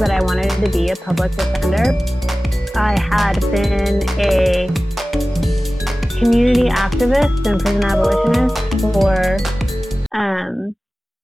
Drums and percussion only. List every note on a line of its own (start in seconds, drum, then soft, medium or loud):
0.06 kick loud
0.06 closed hi-hat medium
0.06 cabasa soft
0.21 closed hi-hat soft
0.28 open hi-hat loud
0.28 cabasa medium
0.43 closed hi-hat medium
0.43 cabasa soft
0.51 clap loud
0.51 cabasa soft
0.66 finger snap medium
0.73 open hi-hat medium
0.73 cabasa medium
0.88 closed hi-hat medium
0.88 cabasa soft
0.95 closed hi-hat medium
0.95 cabasa soft
1.10 high conga medium
1.17 finger snap medium
1.17 kick loud
1.17 open hi-hat loud
1.17 cabasa medium
1.33 closed hi-hat soft
1.33 cabasa soft
1.40 clap loud
1.40 cabasa soft
1.55 finger snap medium
1.55 closed hi-hat medium
1.62 open hi-hat loud
1.62 cabasa medium
1.78 closed hi-hat medium
1.78 high conga medium
1.78 cabasa soft
1.85 kick loud
1.85 closed hi-hat medium
1.85 cabasa soft
2.00 closed hi-hat soft
2.07 open hi-hat loud
2.07 cabasa medium
2.22 closed hi-hat medium
2.22 cabasa soft
2.30 clap loud
2.30 cabasa soft
2.44 finger snap medium
2.44 kick loud
2.52 open hi-hat loud
2.52 cabasa medium
2.67 closed hi-hat medium
2.67 cabasa soft
2.75 closed hi-hat medium
2.75 cabasa soft
2.97 finger snap medium
2.97 kick loud
2.97 open hi-hat loud
2.97 high conga medium
2.97 cabasa medium
3.12 closed hi-hat soft
3.12 high conga medium
3.12 cabasa soft
3.19 clap loud
3.19 cabasa soft
3.34 finger snap medium
3.34 kick medium
3.34 closed hi-hat medium
3.42 open hi-hat loud
3.42 cabasa medium
3.57 closed hi-hat medium
3.57 cabasa soft
3.64 kick loud
3.64 closed hi-hat medium
3.64 cabasa soft
3.79 closed hi-hat soft
3.86 open hi-hat loud
3.86 cabasa medium
4.01 closed hi-hat medium
4.01 cabasa soft
4.09 clap loud
4.09 cabasa soft
4.24 finger snap medium
4.31 open hi-hat loud
4.31 cabasa medium
4.46 kick medium
4.46 closed hi-hat medium
4.46 cabasa soft
4.54 closed hi-hat medium
4.54 cabasa soft
4.68 high conga medium
4.76 finger snap medium
4.76 kick loud
4.76 open hi-hat loud
4.76 cabasa medium
4.91 closed hi-hat soft
4.91 cabasa soft
4.98 clap loud
4.98 cabasa soft
5.13 finger snap medium
5.13 closed hi-hat medium
5.21 open hi-hat loud
5.21 cabasa medium
5.35 closed hi-hat medium
5.35 high conga medium
5.35 cabasa soft
5.43 kick loud
5.43 closed hi-hat medium
5.43 crash loud
5.43 cabasa soft
5.58 closed hi-hat soft
5.65 open hi-hat loud
5.65 cabasa medium
5.80 closed hi-hat medium
5.80 cabasa soft
5.88 clap loud
5.88 cabasa soft
6.03 finger snap medium
6.03 kick loud
6.10 open hi-hat loud
6.10 cabasa medium
6.25 closed hi-hat medium
6.25 cabasa soft
6.33 closed hi-hat medium
6.33 cabasa soft
6.55 finger snap medium
6.55 kick loud
6.55 open hi-hat loud
6.55 high conga medium
6.55 cabasa medium
6.70 closed hi-hat soft
6.70 cabasa soft
6.77 clap loud
6.77 cabasa soft
6.92 finger snap medium
6.92 kick medium
6.92 closed hi-hat medium
7.00 open hi-hat loud
7.00 cabasa medium
7.15 closed hi-hat medium
7.15 cabasa soft
7.22 kick loud
7.22 closed hi-hat medium
7.22 cabasa soft
7.37 closed hi-hat soft
7.45 open hi-hat loud
7.45 cabasa medium
7.60 closed hi-hat medium
7.60 cabasa soft
7.67 clap loud
7.67 cabasa soft
7.82 finger snap medium
7.89 open hi-hat medium
7.89 cabasa medium
8.04 kick medium
8.04 closed hi-hat medium
8.04 cabasa soft
8.12 closed hi-hat medium
8.12 cabasa soft
8.27 high conga medium
8.34 finger snap medium
8.34 kick loud
8.34 open hi-hat loud
8.34 cabasa medium
8.49 closed hi-hat soft
8.49 cabasa soft
8.57 clap loud
8.71 finger snap medium
8.71 closed hi-hat medium
8.79 open hi-hat loud
8.79 cabasa medium
8.94 closed hi-hat medium
8.94 high conga medium
8.94 cabasa soft
9.01 kick loud
9.01 closed hi-hat medium
9.01 cabasa soft
9.16 closed hi-hat soft
9.24 open hi-hat loud
9.24 cabasa medium
9.39 closed hi-hat medium
9.39 cabasa soft
9.46 clap loud
9.46 cabasa soft
9.61 finger snap medium
9.61 kick loud
9.68 open hi-hat medium
9.68 cabasa medium
9.83 closed hi-hat medium
9.83 cabasa soft
9.91 closed hi-hat medium
9.91 cabasa soft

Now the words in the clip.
that I wanted to be a public defender. I had been a community activist and prison abolitionist for um,